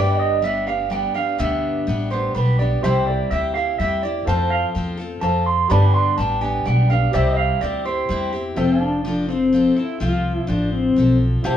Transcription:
Already playing: upright bass G1, steel-string acoustic guitar G2 D3 G3 B3 D4 G4, upright piano G4 B4 D5, clean electric guitar D5, pedal steel guitar E5 G5
0.20 pedal steel guitar D5, clean electric guitar D#5
0.42 steel-string acoustic guitar G3 B3 D4 G4, clean electric guitar E5
0.67 steel-string acoustic guitar G3 B3 D4 G4, clean electric guitar F5
0.90 steel-string acoustic guitar G3 B3 D4 G4, clean electric guitar G5
1.14 steel-string acoustic guitar G3 B3 D4 G4, clean electric guitar F5
1.38 upright bass D2, steel-string acoustic guitar G2 D3 G3 B3 D4 G4, clean electric guitar E5
1.87 upright bass A1, steel-string acoustic guitar G3 B3 D4 G4
2.11 steel-string acoustic guitar G3 B3 D4 G4, clean electric guitar C5
2.35 upright bass B1, steel-string acoustic guitar G3 B3 D4 G4, clean electric guitar B4
2.59 steel-string acoustic guitar G3 B3 D4 G4, clean electric guitar D5
2.81 upright bass C2, steel-string acoustic guitar C3 G3 C4, upright piano G4 C5 E5, clean electric guitar C5, pedal steel guitar E5 G5
2.85 steel-string acoustic guitar E4 G4
3.07 clean electric guitar D5
3.31 upright bass D2, steel-string acoustic guitar G3 C4 E4 G4, clean electric guitar E5
3.54 steel-string acoustic guitar E4 G4, clean electric guitar F5
3.59 steel-string acoustic guitar C4
3.79 upright bass E2, steel-string acoustic guitar G3 C4 E4, clean electric guitar E5
3.83 steel-string acoustic guitar G4
4.03 steel-string acoustic guitar C4 E4 G4, clean electric guitar D5
4.25 upright bass F2, steel-string acoustic guitar F3 C4 F4, upright piano A4 C5 F5, clean electric guitar C5, pedal steel guitar F5 A5
4.29 steel-string acoustic guitar A4
4.50 clean electric guitar F5
4.75 upright bass E2, steel-string acoustic guitar F3 C4 F4 A4
4.97 steel-string acoustic guitar C4 F4 A4
5.21 upright bass F2, steel-string acoustic guitar F3 C4 F4 A4, upright piano A4 C5 F5, clean electric guitar A5
5.46 clean electric guitar C6
5.68 steel-string acoustic guitar G2 D3 G3 B3 D4 G4, upright bass G2, upright piano G4 B4 D5, pedal steel guitar D5 A5, clean electric guitar B5
5.94 pedal steel guitar G5, clean electric guitar C6
6.18 upright bass A1, steel-string acoustic guitar G3 B3 D4 G4, clean electric guitar A5
6.41 steel-string acoustic guitar G3 B3 D4 G4, clean electric guitar G#5
6.65 upright bass B1, steel-string acoustic guitar G3 B3 D4 G4, clean electric guitar G5
6.90 steel-string acoustic guitar G3 B3 D4 G4, clean electric guitar F5
7.11 upright bass C2, steel-string acoustic guitar C3 G3 C4 E4, upright piano G4 C5 E5, pedal steel guitar D5 G5, clean electric guitar E5
7.15 steel-string acoustic guitar G4
7.37 pedal steel guitar E5, clean electric guitar F5
7.61 upright bass D2, steel-string acoustic guitar G3 C4 E4 G4, clean electric guitar D5
7.85 steel-string acoustic guitar C4 E4 G4, clean electric guitar C5
8.09 upright bass E2, steel-string acoustic guitar G3 C4 E4 G4
8.33 steel-string acoustic guitar C4 E4 G4
8.56 upright bass F1, steel-string acoustic guitar F3 C4 F4 A4, pedal steel guitar C4 E5 G5, upright piano F4 A4 C5
8.77 pedal steel guitar D4 F5
8.83 pedal steel guitar A5
9.04 steel-string acoustic guitar F3 C4 F4, pedal steel guitar D4
9.08 steel-string acoustic guitar A4
9.29 pedal steel guitar C4, steel-string acoustic guitar C4 F4 A4
9.53 steel-string acoustic guitar F3 C4 F4 A4
9.76 steel-string acoustic guitar C4 F4 A4, pedal steel guitar E4
10.00 upright bass C2, steel-string acoustic guitar F3 C4 F4 A4, pedal steel guitar F4
10.38 pedal steel guitar E4
10.47 upright bass A1, steel-string acoustic guitar F3 C4 F4 A4, pedal steel guitar D4
10.73 pedal steel guitar C4
10.96 upright bass B1, steel-string acoustic guitar F3 C4 F4 A4
11.42 upright bass C2, steel-string acoustic guitar C3 G3 C4 E4 G4, upright piano E4 G4 C5, pedal steel guitar G4 F5 A5

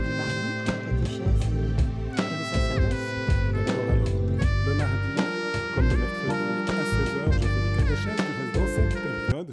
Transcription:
Already playing: tine electric piano A2 A3 C4 G4 C5 D5, string machine C3 A3 C4 G4, muted trumpet C5
0.27 closed hi-hat, muted conga, high conga
0.66 finger snap, muted fingered electric bass stroke, snare, closed hi-hat, muted conga
0.91 fingered electric bass B1
1.02 closed hi-hat, muted conga, low conga
1.26 fingered electric bass G#1, kick, high conga
1.40 fingered electric bass A1, closed hi-hat, low conga
1.78 kick, closed hi-hat, muted conga, high conga
2.13 muted trumpet F#5
2.17 muted trumpet E5, finger snap, snare, closed hi-hat
2.54 tine electric piano A2 A3 C4 G4 C5, muted fingered electric bass stroke, kick, closed hi-hat, muted conga, high conga, low conga
2.77 fingered electric bass G1, muted trumpet C5, kick
2.91 muted trumpet B4, closed hi-hat, muted conga
3.16 muted fingered electric bass stroke
3.27 fingered electric bass G1, kick, closed hi-hat, high conga
3.53 muted trumpet A4
3.65 tine electric piano A2 A3 C4 G4 B4, snare, closed hi-hat, muted conga
3.70 finger snap
3.89 fingered electric bass A1, kick
4.03 fingered electric bass F#1, closed hi-hat, low conga
4.28 high conga
4.39 fingered electric bass G1, string machine F3 G3 D4, muted trumpet C#5, kick, closed hi-hat, low conga
4.45 muted trumpet D5
4.79 muted trumpet A#4, closed hi-hat, high conga
5.16 tine electric piano G3 D4 F4 A#4 A5, finger snap, snare, closed hi-hat, muted conga
5.20 muted trumpet A#4
5.54 muted fingered electric bass stroke, closed hi-hat, high conga, low conga
5.77 fingered electric bass A#1, muted trumpet C5, kick
5.90 kick, closed hi-hat
5.95 muted trumpet D5
6.27 tine electric piano G3 D4 F4 A#4 A5, closed hi-hat, muted conga, high conga
6.33 muted trumpet A#4
6.67 muted trumpet A#4, finger snap, muted fingered electric bass stroke, snare, closed hi-hat
6.92 fingered electric bass A1
7.02 closed hi-hat, muted conga, low conga
7.27 fingered electric bass F#1, kick, high conga
7.31 muted trumpet C5
7.40 fingered electric bass G1, string machine A5, closed hi-hat, muted conga, low conga
7.45 muted trumpet D5
7.79 kick, closed hi-hat, muted conga, high conga
7.83 muted trumpet A#4
8.06 muted trumpet A4
8.18 finger snap, snare, closed hi-hat
8.54 tine electric piano G3 D4 F4 A4 C5, muted fingered electric bass stroke, kick, closed hi-hat, muted conga, high conga, low conga
8.58 muted trumpet C5
8.77 fingered electric bass G1, kick
8.91 closed hi-hat, muted conga
8.96 muted trumpet A#4
9.17 muted fingered electric bass stroke
9.28 kick, high conga

